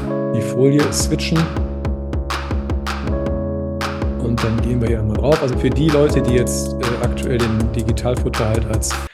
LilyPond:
<<
  \new Staff \with { instrumentName = "Tine electric piano" } { \time 4/4 \key cis \minor \tempo 4 = 159 <cis gis e' cis''>1~ | <cis gis e' cis''>1 | <cis gis e' cis''>1~ | <cis gis e' cis''>2~ <cis gis e' cis''>8 <cis gis e' gis'>4. |
<cis gis e' cis''>1~ | <cis gis e' cis''>1 | }
  \new Staff \with { instrumentName = "808-style bass" } { \clef bass \time 4/4 \key cis \minor r2 gis,16 cis,16 cis,4 e,16 cis,16 | cis,8. cis,8. cis,4 cis,8 cis,4 | cis,8 e,2 cis,4. | cis,8. cis,8. cis,8 r8 cis,8 cis,4 |
cis,8 cis,4. bis,,16 cis,16 cis,4 e,16 cis,16 | cis,8. cis,8. cis,4 cis,8 cis,4 | }
  \new DrumStaff \with { instrumentName = "Drums" } \drummode { \time 4/4 r4 r4 hc8 bd8 r8 hc8 | bd8. bd16 r8 bd8 hc8 bd8 bd8 hc8 | bd8 bd8 r4 hc8 bd8 r8 hc8 | bd8. bd16 r8 bd8 hc8 bd8 bd8 hc8 |
<hh bd>8 <hh bd>16 hh16 hh8 hh8 <hc hh>8 <hh bd>8 hh8 <hc hh>8 | <hh bd>8 hh16 <hh bd>16 hh8 <hh bd>8 <hc hh>8 <hh bd>8 <hh bd>8 <hc hho>8 | }
>>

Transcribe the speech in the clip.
die Folie switchen. Und dann gehen wir hier einmal drauf. Also für die Leute, die jetzt äh, aktuell den Digitalfutter halt als